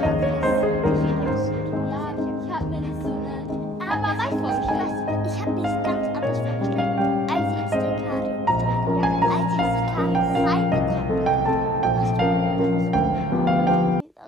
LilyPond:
\new Staff \with { instrumentName = "Grand piano" } { \time 3/4 \key aes \major \tempo 4 = 158 << { ees''8 des''8 c''8 aes'8 bes'4 | c''2.~ | c''2 r4 | aes''4. g''8 aes''4 |
ees''4. f''8 ees''4 | des''4. f''8 g''4 | f''4 ees''2 | bes''4. aes''8 bes''4 |
f''4. g''8 f''4 | ees''4. g''8 a''4 | g''4 f''2 | \key g \mixolydian g''4. f''8 g''4 | } \\ { ees,4 <aes c' ees'>4 <ees, g des' ees'>4 | aes,4 <aes c' ees'>4 <aes c' ees'>4 | ees,4 <aes c' ees'>4 <aes c' ees'>4 | aes,4 <aes c' ees'>4 <aes c' ees'>4 |
aes,4 <aes c' ees'>4 <aes c' ees'>4 | bes,4 <g des' g'>4 <g des' g'>4 | aes,4 <aes c' c''>4 <aes c' c''>4 | bes,,4 <f des' bes'>4 <f des' bes'>4 |
bes,,4 <f des' bes'>4 <f des' bes'>4 | c,4 <a c' a'>4 <a c' a'>4 | bes,,4 <f des' bes'>4 <f des' bes'>4 | d,4 <f b g'>4 <f b g'>4 | } >> }